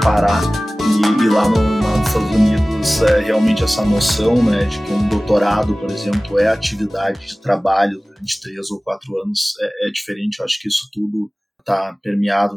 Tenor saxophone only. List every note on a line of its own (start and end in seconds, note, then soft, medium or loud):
1.31 1.58 B4 loud
1.56 1.82 A4 loud
1.81 2.33 F#4 loud
2.32 3.61 E4 medium
3.59 3.86 F#4 medium
3.85 4.10 E4 medium
4.10 4.37 E4 medium
4.36 5.37 F#4 medium
5.38 5.85 B4 medium